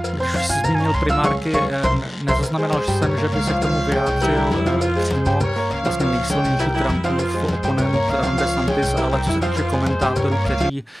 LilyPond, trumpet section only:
\new Staff \with { instrumentName = "Trumpet section" } { \time 4/4 \key f \minor \tempo 4 = 202 << { r1 | r1 | r4 c''4 des''4 f''4 | f''4 g''2 r4 |
r4 c''4 des''4 f''4 | f''4 g''2 r4 | r4 c''4 des''4 f''4 | f''4 g''2 r4 |
r4 c''4 des''4 f''4 | } \\ { r1 | r1 | r4 aes'4 bes'4 des''4 | des''4 des''4 r2 |
r4 aes'4 bes'4 des''4 | des''4 des''4 r2 | r4 aes'4 bes'4 des''4 | des''4 des''4 r2 |
r4 aes'4 bes'4 des''4 | } >> }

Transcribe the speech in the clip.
Když už jsi zmínil primárky, eh, nezaznamenal jsem, že by se k tomu vyjádřil eh, přímo vlastně nejsilnější Trumpův oponent Ron DeSantis, ale co se týče komentátorů, kteří